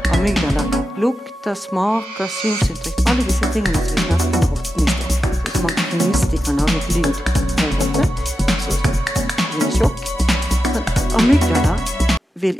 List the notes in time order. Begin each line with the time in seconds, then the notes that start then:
Already playing: C#5 C#6
0.05 B1, finger snap, closed hi-hat
0.13 D3 F#3 A3 B3 C#4 E5, kick, open hi-hat
0.27 closed hi-hat
0.36 snare
0.50 F#1, kick, closed hi-hat
0.58 D3 F#3 A3 B3 C#4, open hi-hat
0.72 D3 F#3 A3 B3 C#4, closed hi-hat
1.71 reverse cymbal
2.62 E1 D4 C#5 C#6, kick, shaker
2.68 G3
2.75 closed hi-hat, shaker
2.84 open hi-hat, shaker
2.91 E5
2.98 B1, closed hi-hat, shaker
3.06 snare, shaker
3.20 B5, closed hi-hat, shaker
3.29 B1, open hi-hat, shaker
3.43 G3 B3 D4 E4 F#4, finger snap, closed hi-hat, shaker
3.52 shaker
3.65 E1, finger snap, closed hi-hat, shaker
3.74 G3 B3 D4 E4 F#4, kick, open hi-hat, shaker
3.88 closed hi-hat, shaker
3.97 snare, shaker
4.11 E2, closed hi-hat, shaker
4.19 G3 B3 D4 E4 F#4, open hi-hat, shaker
4.33 G3 B3 D4 E4 F#4, closed hi-hat, shaker
4.42 kick, shaker
4.56 E1, closed hi-hat, shaker
4.65 open hi-hat, shaker
4.78 B1, closed hi-hat, shaker
4.87 snare, shaker
5.01 closed hi-hat, shaker
5.10 B1, open hi-hat, shaker
5.23 G3 B3 D4 E4 F#4, finger snap, kick, closed hi-hat, shaker
5.32 B1, shaker
5.46 finger snap, closed hi-hat, shaker
5.55 G3 B3 D4 E4 F#4, kick, open hi-hat, shaker
5.68 finger snap, closed hi-hat, shaker
5.77 snare, shaker
5.91 closed hi-hat, shaker
6.00 D3 F#3 A3 B3 C#4, open hi-hat, shaker
6.05 A4
6.14 B1 D3 F#3 A3 B3 C#4, closed hi-hat, shaker
6.22 B1, kick, shaker
6.36 closed hi-hat, shaker
6.43 F#5, open hi-hat, shaker
6.59 F#1, closed hi-hat, shaker
6.67 snare, shaker
6.81 closed hi-hat, shaker
6.90 F#1, open hi-hat, shaker
7.04 D3 F#3 A3 B3 C#4, finger snap, closed hi-hat, shaker
7.13 shaker
7.26 B1, finger snap, closed hi-hat, shaker
7.35 D3 F#3 A3 B3 C#4, kick, open hi-hat, shaker
7.49 closed hi-hat, shaker
7.57 snare, shaker
7.71 F#1, closed hi-hat, shaker
7.80 D3 F#3 A3 B3 C#4, open hi-hat, shaker
7.94 D3 F#3 A3 B3 C#4, closed hi-hat, shaker
8.03 kick, shaker
8.17 B1, closed hi-hat, shaker
8.26 open hi-hat, shaker
8.39 F#1, closed hi-hat, shaker
8.48 snare, shaker
8.62 closed hi-hat, shaker
8.71 F#1, open hi-hat, shaker
8.84 D3 F#3 A3 B3 C#4, finger snap, kick, closed hi-hat, shaker
8.93 F#1, shaker
9.07 finger snap, closed hi-hat, shaker
9.16 D3 F#3 A3 B3 C#4, kick, open hi-hat, shaker
9.30 finger snap, closed hi-hat, shaker
9.38 snare, shaker
9.52 closed hi-hat, shaker
9.60 D3 F#3 A3 B3 C#4, open hi-hat, shaker
9.75 B1, closed hi-hat, shaker
9.83 E1, kick, shaker
9.97 closed hi-hat, shaker
10.02 G3
10.06 open hi-hat, shaker
10.15 E5, shaker
10.20 B1, closed hi-hat
10.29 snare, shaker
10.42 closed hi-hat, shaker
10.51 B1, open hi-hat, shaker
10.65 G3 B3 D4 E4 F#4, finger snap, closed hi-hat, shaker
10.74 shaker
10.87 E1, finger snap, closed hi-hat, shaker
10.96 G3 B3 D4 E4 F#4, kick, open hi-hat, shaker
11.10 closed hi-hat, shaker
11.19 snare, shaker
11.32 E2, closed hi-hat, shaker
11.41 G3 B3 D4 E4 F#4, open hi-hat, shaker
11.55 G3 B3 D4 E4 F#4, closed hi-hat, shaker
11.64 kick, shaker
11.78 E1, closed hi-hat, shaker
11.86 open hi-hat, shaker
12.00 B1, closed hi-hat, shaker
12.09 snare, shaker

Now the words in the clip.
amygdala lukter, smaker, synsinntrykk Alle disse tingene som vi snakket om med rotten i sted. Så man kunstig kan lage et lyd fra en rotte, og så gi den sjokk. Sånn, amygdala vil